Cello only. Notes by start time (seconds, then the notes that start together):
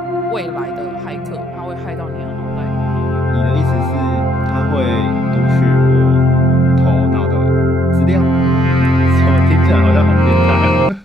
Already playing: G3
1.51 F3
2.03 G#3
3.54 A#3
4.06 G#3
8.16 F3
9.65 G#3
10.17 A#3